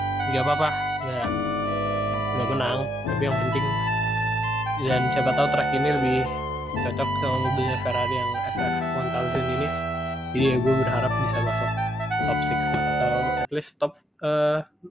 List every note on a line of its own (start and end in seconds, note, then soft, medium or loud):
0.00 1.14 G1 medium
0.00 1.14 G2 medium
0.00 1.13 D3 medium
0.00 1.14 G3 soft
0.00 1.14 B3 soft
0.00 1.15 G4 medium
0.00 0.20 G5 loud
0.00 1.26 B5 medium
0.19 0.96 F#5 loud
1.00 1.22 E5 medium
1.22 2.97 G#1 medium
1.22 2.98 G#1 medium
1.22 2.98 G#2 medium
1.22 2.97 D3 medium
1.22 2.98 G#3 medium
1.22 2.98 B3 soft
1.22 2.99 E4 medium
1.22 2.56 D5 medium
1.22 1.67 F#5 medium
1.68 1.92 B4 medium
1.68 2.15 E5 medium
1.90 2.15 D5 medium
2.13 2.26 E5 medium
2.13 2.58 B5 medium
2.25 2.38 F#5 medium
2.39 2.52 E5 medium
2.53 2.60 E5 medium
2.59 2.92 D5 medium
2.59 3.08 G#5 medium
3.04 4.78 A1 medium
3.04 4.79 A1 medium
3.04 4.79 A2 medium
3.04 4.78 C3 medium
3.04 4.78 E3 medium
3.04 4.79 A3 medium
3.04 3.18 C5 medium
3.04 3.50 A5 loud
3.09 4.80 E4 medium
3.31 3.53 E5 medium
3.50 4.45 A5 loud
3.50 3.87 B5 loud
3.87 4.62 A5 loud
4.43 4.89 C6 medium
4.66 4.76 G5 medium
4.86 6.64 D2 medium
4.86 6.64 D3 medium
4.86 6.64 F#3 medium
4.86 6.65 A3 soft
4.86 6.65 F#4 medium
4.86 6.24 F#5 loud
4.86 5.34 B5 medium
5.33 5.45 E5 medium
5.33 6.27 A5 medium
5.43 5.54 D5 medium
5.68 5.80 C5 medium
5.80 6.28 B4 medium
6.25 6.59 A4 medium
6.25 6.65 C6 medium
6.68 6.76 C6 medium
6.72 8.48 G1 medium
6.72 8.49 G1 medium
6.72 8.49 G2 medium
6.72 8.48 D3 medium
6.72 8.48 A3 soft
6.72 8.49 B3 medium
6.72 6.86 A5 medium
6.72 8.60 B5 medium
6.76 8.50 G4 medium
7.00 7.46 B5 loud
7.44 7.67 G5 medium
7.68 7.78 A5 medium
7.90 8.32 B5 loud
8.34 8.56 G5 medium
8.55 10.30 E2 medium
8.55 10.31 E2 medium
8.55 8.56 E3 medium
8.55 10.31 E3 medium
8.55 10.30 G3 medium
8.55 10.30 B3 medium
8.55 8.79 F#5 loud
8.55 9.03 A5 medium
8.59 10.31 G4 medium
8.81 10.13 E5 medium
9.03 9.91 G5 medium
9.95 10.40 G5 medium
10.37 12.12 A1 medium
10.37 12.13 A1 medium
10.37 12.13 A2 medium
10.37 12.12 E3 medium
10.37 12.12 A3 medium
10.37 12.13 C#4 medium
10.37 12.21 A5 loud
10.41 12.14 G4 medium
10.41 10.53 C#5 medium
10.66 11.06 E5 loud
11.10 11.30 D5 medium
11.33 11.42 C#5 medium
11.46 11.68 E5 medium
11.67 11.72 A5 medium
11.77 11.87 G5 medium
11.99 12.04 E5 medium
12.10 13.45 F#5 medium
12.19 13.45 D2 medium
12.19 13.45 D3 medium
12.19 13.45 F#3 medium
12.19 13.45 A3 medium
12.19 13.45 D4 medium
12.19 13.45 A4 medium
12.19 12.68 B5 medium
12.67 12.89 A4 medium
12.67 13.14 A5 medium
12.90 13.03 D5 medium
13.03 13.27 C5 medium
13.15 13.38 B5 medium
13.27 13.39 B4 medium
13.37 13.45 D5 medium
13.37 13.45 A5 medium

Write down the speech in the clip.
nggak apa-apa nggak nggak menang. Tapi yang penting dan siapa tahu track ini lebih cocok sama mobilnya Ferrari yang SF 1000 ini jadi ya gue berharap bisa masuk top 6 lah atau at least top eh,